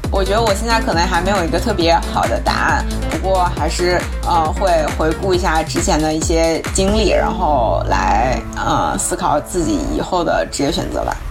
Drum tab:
CC |----------------|----------------|----------------|--------------x-|
HH |xxoxxxoxxxoxxxox|xxoxxxoxxxoxxxox|xxoxxxoxxxoxxxox|xxoxxxoxxxoxxx--|
CP |----x-------x---|----x-------x---|----x-------x---|----x-------x---|
T2 |---o---------o-o|---o---------o-o|---o---------o-o|---o---------o--|
BD |o---o---o---o---|o---o---o---o---|o---o---o---o---|o---o---o---o-o-|

CC |----------------|----------------|
HH |----------------|----------------|
CP |----------------|----------------|
T2 |----------------|----------------|
BD |----------------|----------------|